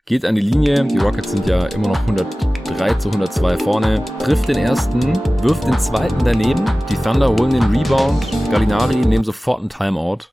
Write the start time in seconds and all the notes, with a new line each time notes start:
0.52 F3 A#3 D4 F4 G4 A4, kick, closed hi-hat
0.66 finger snap, closed hi-hat
0.75 F3 A#3 D4 F4 G4 A4, closed hi-hat
0.90 closed hi-hat
1.00 G4, kick, clap, closed hi-hat
1.13 closed hi-hat
1.23 F3 A#3 D4 G4, closed hi-hat
1.36 A#3 D4 G4, closed hi-hat
1.47 A#3 D4 F4 A4, kick, closed hi-hat
1.60 A#3 D4 G4, closed hi-hat
1.71 closed hi-hat
1.83 A#3 D4 F4 G4 A#4, closed hi-hat
1.94 F3 G4, kick, clap, closed hi-hat
2.08 C4 D#4 G4 A4, closed hi-hat
2.17 D#3 A3 C4 G4, closed hi-hat
2.31 A3 C4 G4, closed hi-hat
2.41 D#3 A3 C4 D#4 G4 A4, kick, closed hi-hat
2.55 finger snap, closed hi-hat
2.64 D#3 A3 C4 D#4 G4 A4, closed hi-hat
2.79 closed hi-hat
2.88 D#3, kick, clap, closed hi-hat
3.03 closed hi-hat
3.12 D#3 A3 C4 G4, closed hi-hat
3.25 A3 C4 G4, closed hi-hat
3.36 C4 D#4 G4 A4, kick, clap, closed hi-hat
3.49 A3 C4 G4, closed hi-hat
3.60 C4 D#4 G4 A4, finger snap, closed hi-hat
3.73 A3 C4 G4, closed hi-hat
3.83 D#3 A3, kick, clap, closed hi-hat
3.96 C4 D#4 G4 A4, closed hi-hat
4.06 D#3 A3 C4 G4, closed hi-hat
4.20 A3 C4 D#4 G4 A4, closed hi-hat
4.30 G2 F3 A#3 D4 F4 A4, kick, closed hi-hat
4.44 finger snap, closed hi-hat
4.53 G1 F3 A#3 D4 F4 A4, closed hi-hat
4.67 muted fingered electric bass stroke, closed hi-hat
4.78 G2 D4 F4, kick, clap, closed hi-hat
4.91 closed hi-hat
5.01 G1 F3 A#3 D4 F4, closed hi-hat
5.14 A#3 D4 F4, closed hi-hat
5.25 G2 A#3 D4 F4 A4, kick, closed hi-hat
5.38 A#3 D4 F4, closed hi-hat
5.49 G1, closed hi-hat
5.61 G1 A#3 D4 F4 A#4, closed hi-hat
5.72 G2 F3 A#3 D4 F4, kick, clap, closed hi-hat
5.85 C4 D#4 G4 A4, closed hi-hat
5.95 F1 D#3 A3 C4 G4, closed hi-hat
6.08 F1 A3 C4 G4, closed hi-hat
6.19 F2 D#3 A3 C4 D#4 G4 A4, kick, closed hi-hat
6.34 finger snap, closed hi-hat
6.43 F1 D#3 A3 C4 D#4 G4 A4, closed hi-hat
6.57 muted fingered electric bass stroke, closed hi-hat
6.67 F2 C4 G4, kick, clap, closed hi-hat
6.81 closed hi-hat
6.89 F1 D#3 A3 C4 G4, closed hi-hat
7.03 A3 C4 G4, closed hi-hat
7.14 F2 C4 D#4 G4 A4, kick, clap, closed hi-hat
7.26 A3 C4 G4, closed hi-hat
7.38 F1 C4 D#4 G4 A4, finger snap, closed hi-hat
7.50 F1 A3 C4 G4, closed hi-hat
7.61 F2 D#3 A3 C4 G4, kick, clap, closed hi-hat
7.75 C4 D#4 G4 A4, closed hi-hat
7.84 F1 D#3 A3 C4 G4, snare, closed hi-hat
7.97 F1 A3 C4 D#4 G4 A4, snare, closed hi-hat
8.08 G2 F3 A#3 D4 F4 G4 A4, kick, closed hi-hat, crash
8.22 finger snap, closed hi-hat, low conga
8.32 G1 A#3 D4 F4 A4, open hi-hat, shaker
8.45 A#3 D4 G4, muted fingered electric bass stroke, closed hi-hat, shaker
8.55 G2 F3 A#3 D4 G4, kick, clap, closed hi-hat, shaker
8.69 closed hi-hat, low conga, shaker
8.79 G1, open hi-hat, high conga, shaker
8.92 A#3 D4 G4, closed hi-hat, shaker
9.03 G2 A#3 D4 F4 A4, kick, closed hi-hat
9.15 D4 G4, closed hi-hat, low conga, shaker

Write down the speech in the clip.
Geht an die Linie. Die Rockets sind ja immer noch 100 3 zu 102 vorne, trifft den ersten, wirft den zweiten daneben. Die Thunder holen den Rebound. Gallinari nehmen sofort ein Timeout.